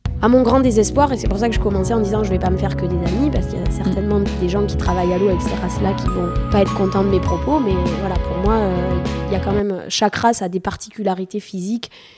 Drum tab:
CC |----------------|----------------|x---------------|----------------|
SD |----------------|----o-------o---|----o-------o---|----o-------o---|
FT |o--o--o----o---o|o--o--o----o---o|o--o--o----o---o|o--o--o----o---o|
BD |o-------o-o-----|------o-o-------|o-------o-o-----|------o-o-------|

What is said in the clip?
À mon grand désespoir, et c'est pour ça que je commençais en disant je vais pas me faire que des amis, parce qu'il y a certainement des gens qui travaillent à l'eau avec ces races-là qui vont pas être contents de mes propos, mais voilà, pour moi, euh, il y a quand même chaque race a des particularités physiques